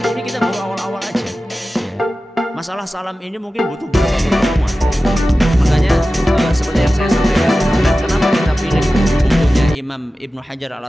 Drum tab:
CC |----------------|----------------|x---------------|----------------|
HH |x-x-x-x-x-x-o-x-|----------------|x-x-x-x-x-x-o-x-|xxx-x-x-x-xxxxx-|
SH |----------------|----------------|xxxxx-xxx-xxx-xx|xxxxx-xxx-xxx-xx|
CP |----------------|----------------|----x-------x---|----x-------x---|
SD |---o-----o----o-|----------------|---oo----o--o-o-|----o--o--oooo-o|
BD |----------------|----------------|o----o-----o-o-o|o--o-o--o-------|

CC |----------------|
HH |x-x-x-x-x-x-o-x-|
SH |xxxxx-xxx-xxx-xx|
CP |----x-------x---|
SD |---oo----o--o-o-|
BD |o----o-----o-o-o|